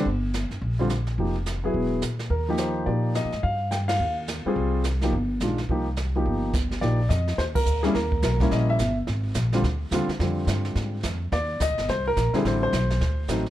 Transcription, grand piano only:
0.79 D3 G3 C4 F4
1.18 F3 A#3 D#4 G4
1.64 F#3 B3 E4 G#4
2.30 A#4
2.48 F3 A#3 D#4 G4
2.59 C5
2.86 F3 A#3 D#4 G4 D5
3.15 D#5
3.43 F5
3.71 G5
3.88 F5
4.46 G3 C4 F4 G#4
5.03 F3 A#3 D#4 G4
5.42 D#3 G#3 D4 F4
5.70 F3 A#3 D#4 G4
6.16 F3 A#3 D#4 G4
6.81 F3 A#3 D#4 G4 D5
7.09 D#5
7.38 C5
7.55 A#4
7.83 G3 A#3 C#4 E4 G#4
7.95 A#4
8.24 A#4
8.40 G3 A#3 C#4 E4
8.52 D#5
8.70 E5
9.53 D3 G3 C4 F4
9.92 D3 G3 C4 F4
10.20 D3 G3 C4 F4
11.33 D5
11.62 D#5
11.90 C5
12.07 A#4
12.34 D3 G3 C4 E4 G#4
12.47 C5
12.63 C5
13.29 F#3 A3 C4 D#4

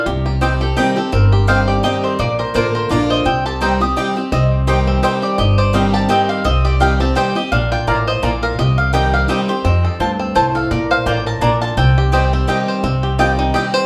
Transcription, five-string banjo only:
0.06 G4
0.26 G4
0.41 C5
0.61 G4
0.77 G4
0.97 C4
1.13 C4
1.32 G4
1.48 C5
1.68 G4
1.84 G4
2.04 C4
2.19 A#3
2.39 A#4
2.55 C5
2.75 A#4
2.91 F4
3.10 C5
3.26 C4
3.46 G4
3.62 C5
3.81 G4
3.97 G4
4.17 C4
4.32 C4
4.68 G4
4.87 C4
5.03 C5
5.22 G4
5.38 G4
5.58 C5
5.74 G4
5.94 G4
6.10 C4
6.29 G4
6.45 C4
6.65 G4
6.81 G4
7.00 C4
7.16 C5
7.36 G4
7.52 D4
7.72 F4
7.88 A#4
8.08 C5
8.23 F4
8.43 A#4
8.59 G4
8.94 G4
9.14 G4
9.29 C4
9.49 G4
9.65 C4
9.85 A4
10.00 F4
10.19 C4
10.36 C5
10.55 A4
10.71 A#4
10.91 C5
11.07 F4
11.26 A#4
11.42 D4
11.62 F4
11.78 C4
11.98 G4
12.13 C5
12.33 C4
12.49 G4
12.68 C5
12.84 C4
13.03 G4
13.19 F4
13.39 D#4
13.54 G4
13.74 C5

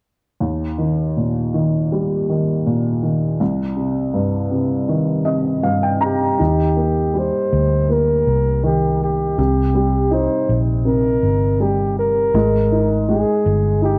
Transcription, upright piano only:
0.41 D#2
0.78 D#3
1.17 A#2
1.54 D#3
1.92 G3
2.29 D#3
2.66 A#2
3.03 D#3
3.40 C2
3.76 C3
4.14 G2
4.51 C3
4.88 D#3
5.25 C3 D#5
5.63 G2 F5
5.83 G5
6.00 C3 A#5
6.39 D#4
6.77 A#3
7.14 G3
7.89 A#3
8.63 D#3
9.38 C3
9.75 G3
10.11 D#4
10.85 C3
11.60 G3
12.35 G#3
12.72 D#4
13.09 G#3
13.82 D#4

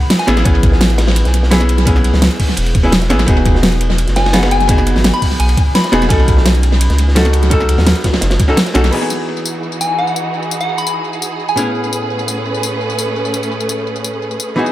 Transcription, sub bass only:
0.28 A1
0.46 A1
1.25 B1
2.14 C#2
2.57 E1
2.75 E1
3.10 A1
3.28 E1
4.08 F#1
4.96 G#1
5.40 B1
5.93 E1
6.10 B1
6.90 C#2
7.78 D#2
8.22 F#1
8.75 B1

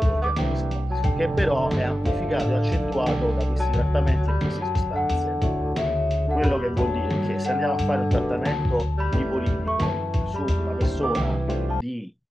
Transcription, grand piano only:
0.36 A#3 D4 E4 G4 C5
2.04 A3 D4 F4 G4 C5
5.42 A3 E4 F#4 C#5 D5
6.76 A3 D4 F#4 G4 B4
8.11 A3 D4 F#4 G4 B4
9.12 A3 C#4 E4 G4 B4
10.81 A#3 D4 E4 G4 C5
11.48 A3 D4 F4 G4 C5

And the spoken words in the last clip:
l'organismo, che però è amplificato e accentuato da questi trattamenti e queste sostanze. Quello che vuol dire è che se andiamo a fare un trattamento lipolitico su una persona di